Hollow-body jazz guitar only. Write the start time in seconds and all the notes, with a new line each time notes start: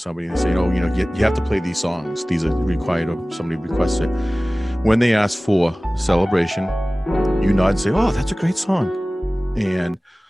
1.21 A4
2.05 F#4
2.84 G4
2.90 F#4
3.31 E4
7.96 A4
8.81 F#4
9.66 F#4